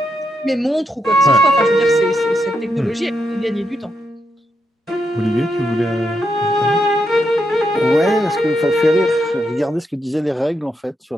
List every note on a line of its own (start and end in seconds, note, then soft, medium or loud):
0.00 0.37 D#5 medium
1.08 1.62 C#5 medium
1.60 2.16 A#4 medium
2.17 2.56 A#4 medium
2.54 3.99 A#3 medium
4.87 6.23 F4 medium
6.22 7.09 G#4 medium
7.09 7.24 A#4 medium
7.25 7.39 A#4 medium
7.38 7.51 G#4 medium
7.49 7.62 A#4 medium
7.61 7.76 G#4 medium
7.75 8.07 A#4 medium
8.06 8.38 G#4 medium
8.37 9.50 A#4 medium